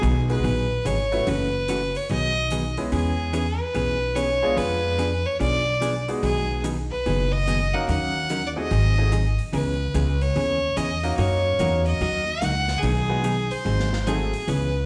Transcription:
Already playing: G#3 B3 D#4 F#4 G#4
0.02 B1 B2 D#3 F#3 B3 D#4 G#4, closed hi-hat
0.29 G#3 B3 D#4 F#4 G#4 B4, open hi-hat
0.43 A#1 B2 D#3 F#3 B3 D#4 G#4, open hi-hat
0.85 G#1 B2 D#3 F#3 B3 D#4 G#4 C#5, closed hi-hat
1.12 A3 C#4 E4 F#4 B4, open hi-hat
1.27 F#1 C#3 E3 A3 C#4 F#4 B4, open hi-hat
1.68 C#3 E3 A3 C#4 F#4, closed hi-hat
1.95 C#5, open hi-hat
2.09 B1 B2 D#3 F#3 B3 D#4 G#4 D#5, open hi-hat
2.50 B2 D#3 F#3 B3 D#4 G#4, closed hi-hat
2.77 G#3 B3 C#4 E4 G#4, open hi-hat
2.92 E2 E3 B3 C#4 G#4, open hi-hat
3.33 E3 B3 C#4 G#4, closed hi-hat
3.61 B4
3.75 B1 E3 B3 C#4 G#4, open hi-hat
4.15 E3 B3 C#4 G#4 C#5, closed hi-hat
4.42 G#3 B3 D4 F4 G#4
4.57 F2 F3 B3 D4 G#4 B4, open hi-hat
4.98 F3 B3 D4 G#4, closed hi-hat
5.26 C#5
5.40 B1 F3 B3 D4 G#4 D5, open hi-hat
5.81 F3 B3 D4 G#4, closed hi-hat
6.08 G#3 B3 D#4 F#4 G#4, open hi-hat
6.22 B1 B2 D#3 F#3 B3 D#4 G#4, open hi-hat
6.64 B2 D#3 F#3 B3 D#4 G#4, closed hi-hat
6.91 B4
7.06 F#1 B2 D#3 F#3 B3 D#4 G#4, open hi-hat
7.32 D#5
7.47 B2 D#3 F#3 B3 D#4 G#4, closed hi-hat
7.74 A#3 C#4 D#4 F#4 A#4 F#5
7.88 D#2 D#3 F#3 C#4 D#4 A#4 F#5, open hi-hat
8.29 D#3 F#3 C#4 D#4 A#4, closed hi-hat
8.47 D5
8.56 A3 C4 D#4 F#4 G#4 D#5
8.71 G#1 D#3 F#3 C4 D#4 G#4, open hi-hat
8.98 A3 C4 D#4 F#4 G#4
9.12 D#3 F#3 C4 D#4 G#4, closed hi-hat
9.38 open hi-hat
9.53 C#2 C#3 E3 B3 C#4 G#4 B4, open hi-hat
9.94 C#2 C#3 E3 B3 C#4 G#4, closed hi-hat
10.21 C#5, open hi-hat
10.36 D#2 C#3 E3 B3 C#4 G#4, open hi-hat
10.77 E2 C#3 E3 B3 C#4 G#4 D#5, closed hi-hat
11.03 A#3 C#4 D#4 F#4 A#4, open hi-hat
11.18 F#2 F#3 A#3 D#4 F#4 C#5, open hi-hat
11.59 E2 F#3 A#3 C#4 D#4 F#4 A#4, closed hi-hat
11.86 D#5, open hi-hat
12.00 D#2 F#3 A#3 D#4 F#4, open hi-hat
12.42 C#2 F#3 A#3 D#4 F#4 F#5, closed hi-hat
12.68 snare, open hi-hat
12.83 B1 B2 D#3 F#3 B3 D#4 G#4, open hi-hat
13.09 G#3 B3 D#4 F#4 G#4
13.24 B2 D#3 F#3 B3 D#4 G#4, closed hi-hat
13.51 C5, open hi-hat
13.65 G#1 D#3 F#3 C4 D#4 G#4, open hi-hat
13.79 snare
13.93 snare
14.07 D#3 F#3 A3 C4 D#4 F#4 G#4 A4, closed hi-hat
14.33 open hi-hat
14.48 C#2 C#3 E3 B3 C#4 G#4 B4, open hi-hat

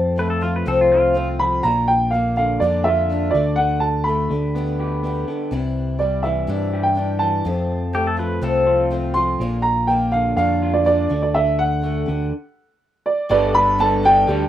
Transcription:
Already playing: F2 C3 F3 A3 C4 F4 A5
0.16 F3 A3 C4 F4 B4
0.30 A4
0.41 F3 A3 C4 F4
0.56 B4
0.66 C2 F2 C3 F3 A3 C4 F4 A4
0.81 F4
0.92 F4
1.14 F3 A3 C4 F4
1.39 F3 B5
1.63 A#1 A#2 D3 A#3 D4 F4 A#5
1.88 G5
2.11 D3 A#3 D4 F5
2.15 F4
2.36 D3 A#3 D4 F4 F5
2.60 F2 A#2 D3 A#3 D4 D5
2.64 F4
2.84 F4 E5
3.10 D3 A#3 D4 F4
3.31 F#4 D5
3.35 D2 D3 A3 D4
3.56 D3 F#5
3.80 A5
4.04 D3 B5
4.08 A3 D4 F#4
4.31 D2 D3 G3 B3 G4
4.56 D3 G3 B3 G4
4.79 G4
5.04 D3 G3 B3 G4
5.28 D3 G3 B3 G4
5.51 C2 C3 E3 G3 D4 E4
5.98 E3 G3 D4 E4 D5
6.23 E3 G3 D4 E4 E5
6.47 G2 C3 E3 G3 D4 E4
6.73 G4
6.83 G5
6.95 E3 G3 D4 E4
7.19 E3 A5
7.45 F2 C3 F3 A3 C4 F4
7.93 F3 A3 C4 F4 G4
8.07 A4
8.17 F3 A3 C4 F4 B4
8.41 C2 F2 C3 F3 A3 C4 F4 A4
8.67 F4
8.91 F3 A3 C4 F4
9.14 F3 A3 C4 F4 C6
9.40 A#1 A#2 D3 A#3 D4 F4
9.62 A#5
9.87 D3 A#3 D4 G5
9.91 F4
10.12 D3 A#3 D4 F4 F5
10.37 F2 A#2 D3 A#3 D4 F4 F5
10.62 F4
10.73 D5
10.84 D3 A#3 D4 F4 D5
11.09 D2 D3 A3 D4 F#4
11.22 D5
11.34 D3 E5
11.59 F#5
11.82 D3 A3 D4 F#4
12.06 D2 D3 G3 B3 G4
13.06 D5
13.29 G1 G3 B3 D4 G4 A4 B4 D5
13.54 B3 D4 A4 B5
13.78 G3 B3 D4 A4 A5
14.03 G3 B3 D4 A4 G5
14.27 D2 D3 G3 D4 G4 A4 D5

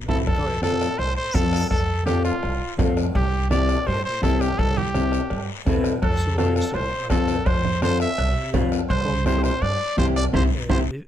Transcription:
0.08 A1 C4 E4 A4, bombo low, high conga, high timbale, long guiro
0.27 F2 A4, bombo low, bombo rim, high conga, long guiro
0.62 C4 F4 A4, bombo rim, high conga, short guiro
0.81 bombo rim, short guiro
0.98 C2 C5, bombo rim, high conga, long guiro
1.16 C5
1.34 F2 C4 F4 A4, bombo low, bombo rim, high conga, short guiro
1.53 bombo rim, short guiro
1.70 F2 A4, bombo low, bombo rim, high conga, long guiro
2.06 C4 F4 G4 A4, bombo rim, high conga, short guiro
2.25 F4, bombo rim, short guiro
2.43 C2, bombo rim, high conga, long guiro
2.78 F2 C4 F4 A4, bombo low, bombo rim, high conga, low conga, short guiro
2.97 bombo rim, short guiro
3.15 C2 G4, bombo low, bombo rim, high conga, long guiro
3.50 C4 E4 G4 D5, bombo rim, high conga, short guiro
3.69 bombo rim, short guiro
3.87 G2 C5, bombo rim, high conga, long guiro
4.05 C5
4.22 C2 C4 E4 G4 A4, bombo low, bombo rim, high conga, short guiro
4.41 G4, bombo rim, short guiro
4.59 C2 A4, bombo low, bombo rim, high conga, long guiro
4.77 G4, low conga
4.94 C4 E4 G4, bombo rim, high conga, short guiro
5.12 bombo rim, short guiro
5.30 G2, bombo rim, high conga, long guiro
5.66 E2 C4 E4 A4, bombo low, bombo rim, high conga, low conga, short guiro
5.84 bombo rim, short guiro
6.02 F2 A4, bombo low, bombo rim, cowbell, high conga, long guiro
6.38 C4 F4 A4, bombo rim, cowbell, high conga, short guiro
6.56 A4, bombo rim, short guiro
6.74 C2 C5, bombo rim, cowbell, high conga, long guiro
7.10 F2 C4 F4 A4 C5, bombo low, bombo rim, cowbell, high conga, low timbale, short guiro
7.28 bombo rim, short guiro
7.46 F2 C5, bombo low, bombo rim, cowbell, high conga, long guiro
7.64 low conga
7.82 C4 F4 A4 C5, bombo rim, cowbell, high conga, short guiro
8.00 E5, bombo rim, short guiro
8.18 C2, bombo rim, cowbell, high conga, long guiro
8.54 F2 C4 F4 B4, bombo low, bombo rim, cowbell, high conga, low conga, low timbale, short guiro
8.72 bombo rim, short guiro
8.90 C2 C5, bombo low, bombo rim, cowbell, long guiro
9.26 C4 E4 G4 C5, bombo rim, cowbell, high conga, short guiro
9.44 C5, bombo rim, short guiro
9.62 G2 D5, bombo rim, cowbell, high conga, long guiro
9.97 C2 C4 E4 G4 C5, bombo low, bombo rim, cowbell, high conga, low timbale, short guiro
10.16 D5, bombo rim, short guiro
10.33 C2 C4 E4 G4 C5, bombo low, high conga, high timbale, long guiro
10.69 C2 C4 E4 G4 C5, bombo low, high conga, high timbale, long guiro

